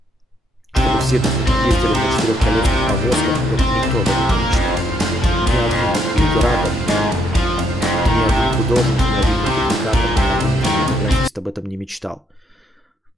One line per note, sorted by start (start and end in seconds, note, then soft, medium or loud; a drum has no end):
0.76 0.98 C2 medium
0.76 0.99 C3 loud
0.76 1.41 E4 medium
0.76 1.41 G4 medium
0.76 1.41 C5 medium
0.76 1.42 E5 medium
0.76 kick medium
0.76 ride medium
1.00 1.22 C2 medium
1.00 1.19 C3 medium
1.00 ride medium
1.23 1.46 C2 medium
1.23 1.42 C3 medium
1.23 snare loud
1.23 ride medium
1.47 1.69 C3 medium
1.47 1.70 C4 medium
1.47 kick loud
1.47 ride medium
1.70 1.92 F2 medium
1.70 1.93 F3 loud
1.70 kick loud
1.70 ride medium
1.93 2.16 C2 medium
1.93 2.17 C3 loud
1.93 2.42 E4 medium
1.93 2.42 G4 medium
1.93 2.43 C5 medium
1.93 2.43 E5 medium
1.93 ride medium
2.18 muted fingered electric bass stroke soft
2.18 muted overdriven electric guitar stroke medium
2.18 snare loud
2.18 ride medium
2.41 2.63 A#1 loud
2.41 2.64 A#2 loud
2.41 kick loud
2.41 ride medium
2.63 2.87 C2 medium
2.63 2.87 C3 loud
2.63 3.29 E4 medium
2.63 3.29 G4 medium
2.63 3.29 C5 medium
2.63 3.30 D5 medium
2.63 kick loud
2.63 ride medium
2.88 3.10 C2 medium
2.88 3.07 C3 medium
2.88 ride medium
3.12 3.34 D#2 medium
3.12 3.35 D#3 medium
3.12 snare loud
3.12 ride medium
3.35 3.57 C2 medium
3.35 3.54 C3 medium
3.35 ride medium
3.59 3.81 C3 medium
3.59 3.82 C4 loud
3.59 kick loud
3.59 ride medium
3.82 4.04 C2 medium
3.82 4.01 C3 medium
3.82 4.31 E4 medium
3.82 4.31 G4 medium
3.82 4.31 C5 medium
3.82 4.32 E5 medium
3.82 ride medium
4.05 4.28 C2 medium
4.05 4.29 C3 loud
4.05 snare loud
4.05 ride medium
4.29 4.51 A#2 medium
4.29 4.52 A#3 medium
4.29 kick loud
4.29 ride medium
4.51 4.75 F1 medium
4.51 4.75 F2 loud
4.51 5.17 C4 medium
4.51 5.18 F4 medium
4.51 5.17 C5 medium
4.51 5.18 F5 medium
4.51 kick loud
4.51 ride medium
4.76 4.98 F1 medium
4.76 4.95 F2 medium
4.76 snare soft
4.76 ride medium
4.99 5.22 F1 medium
4.99 5.18 F2 medium
4.99 snare loud
4.99 ride medium
5.23 5.45 F2 medium
5.23 5.46 F3 loud
5.23 kick loud
5.23 ride medium
5.47 5.69 A#1 medium
5.47 5.70 A#2 loud
5.47 kick loud
5.47 ride medium
5.68 5.92 F1 medium
5.68 5.92 F2 loud
5.68 6.18 C4 medium
5.68 6.18 F4 medium
5.68 6.18 C5 medium
5.68 6.19 F5 loud
5.68 ride medium
5.94 muted overdriven electric guitar stroke medium
5.94 muted fingered electric bass stroke soft
5.94 snare loud
5.94 ride loud
6.17 6.39 D#2 medium
6.17 6.40 D#3 loud
6.17 kick loud
6.17 ride medium
6.39 6.63 F1 medium
6.39 6.63 F2 loud
6.39 7.05 C4 medium
6.39 7.06 F4 medium
6.39 7.06 C5 medium
6.39 7.06 F5 medium
6.39 kick loud
6.39 ride medium
6.64 6.86 F1 medium
6.64 6.83 F2 medium
6.64 snare soft
6.64 ride medium
6.88 7.10 G#1 medium
6.88 7.11 G#2 loud
6.88 snare loud
6.88 ride medium
7.12 7.33 F1 medium
7.12 7.30 F2 medium
7.12 ride medium
7.34 7.57 F2 medium
7.34 7.57 F3 loud
7.34 kick loud
7.34 ride medium
7.57 7.80 F1 medium
7.57 7.77 F2 medium
7.57 8.06 C4 medium
7.57 8.07 F4 medium
7.57 8.07 C5 medium
7.57 8.07 F5 medium
7.57 ride medium
7.81 8.04 F1 medium
7.81 8.04 F2 medium
7.81 snare loud
7.81 ride medium
8.05 8.27 D#2 medium
8.05 8.28 D#3 loud
8.05 kick loud
8.05 ride medium
8.27 8.51 C2 medium
8.27 8.51 C3 loud
8.27 8.93 E4 medium
8.27 8.93 G4 medium
8.27 8.94 C5 medium
8.27 8.94 E5 medium
8.27 kick medium
8.27 ride medium
8.52 8.74 C2 medium
8.52 8.71 C3 medium
8.52 ride medium
8.75 8.97 C2 medium
8.75 8.95 C3 medium
8.75 snare loud
8.75 ride medium
8.99 9.21 C3 medium
8.99 9.22 C4 loud
8.99 kick loud
8.99 ride medium
9.22 9.45 F2 medium
9.22 9.45 F3 loud
9.22 kick loud
9.22 ride medium
9.44 9.68 C2 medium
9.44 9.69 C3 medium
9.44 9.94 E4 medium
9.44 9.94 G4 medium
9.44 9.94 C5 medium
9.44 9.94 E5 medium
9.44 ride medium
9.70 muted overdriven electric guitar stroke medium
9.70 muted fingered electric bass stroke soft
9.70 snare loud
9.70 ride loud
9.93 10.15 A#1 medium
9.93 10.16 A#2 loud
9.93 kick loud
9.93 ride medium
10.16 10.38 C2 medium
10.16 10.38 C3 loud
10.16 10.81 E4 medium
10.16 10.81 G4 medium
10.16 10.82 C5 medium
10.16 10.82 E5 medium
10.16 kick loud
10.16 ride loud
10.39 10.62 C2 medium
10.39 10.58 C3 medium
10.39 ride medium
10.63 10.85 D#2 medium
10.63 10.86 D#3 medium
10.63 snare loud
10.63 ride loud
10.86 11.08 C2 medium
10.86 11.05 C3 medium
10.86 ride medium
11.10 11.28 C3 medium
11.10 11.28 C4 loud
11.10 kick loud
11.10 ride medium